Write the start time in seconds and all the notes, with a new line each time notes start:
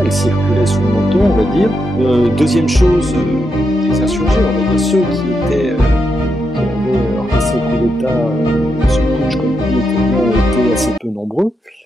Already playing: G1 G2 G3 B3 D4 B4 D5
0.81 D5
1.20 F3 F4 G5, taiko
1.99 D3 B3 G4 B4
2.37 F4
2.75 C2 D#3 C4 G4 C5 D#5 G5, taiko
3.14 C2 G4 C5 D#5 G5
3.52 C2 G3 D#4 G4 C5 D#5 G5
3.90 C2 G4 C5 D#5 G5
4.09 G#3 F4 F5
4.27 C2 G3 D#4 G4 C5 D#5 G5, taiko
4.65 C2 G4 C5 D#5 G5
5.03 C2 F3 D4 G4 C5 D5 D#5 G5
5.41 C2 G4 C5 D#5 G5
5.61 D#3 C4 C5
5.79 C2 D#3 A#3 A#4 D#5 F5, taiko
6.18 C2 A#4 D#5 F5
6.55 C2 C3 G#3 G#4 A#4 D#5 F5
6.93 C2 A#4 D#5 F5
7.31 C2 D#3 A#3 A#4 D#5 F5, taiko
7.69 C2 A#4 D#5 F5
8.07 C2 D#3 A#3 A#4 D#5 F5
8.45 C2 A#4 D#5 F5
8.82 C2 D#3 C4 G4 C5 D#5 G5, taiko
9.21 C2 G4 C5 D#5 G5
9.59 C2 G3 D#4 G4 C5 D#5 G5
9.97 C2 G4 C5 D#5 G5
10.16 G#3 F4 F5
10.33 C2 G3 D#4 G4 C5 D#5 G5, taiko
10.72 C2 G4 C5 D#5 G5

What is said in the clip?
Elle circulait sous le menton, on va dire. deuxième chose, des insurgés, on va dire ceux qui étaient qui avaient orchestré le coup d'État, ce putsch, comme vous dites, eh bien, étaient assez peu nombreux.